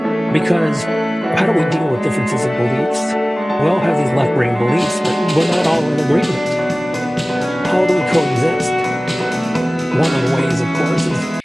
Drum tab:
HH |----------------|----------------|----------------|x-x-x-x-x-x-x-x-|
SD |----------------|----------------|--------o-o-oooo|----o-------o---|
FT |----------------|----------------|----------------|--o---o---o---o-|
BD |----------------|----------------|----------------|o---o---o---o---|

HH |x-x-x-x-x-x-x-xx|x-x-x-x-x-xxx-xx|
SD |----o-------o---|----o-------o---|
FT |--o---o---o---o-|--o---o---o-----|
BD |o---o---o---o---|o---o---o---o---|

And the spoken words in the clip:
because how do we deal with differences of beliefs? We all have these left brain beliefs, but we're not all in agreement. How do we coexist? One of the ways, of course, is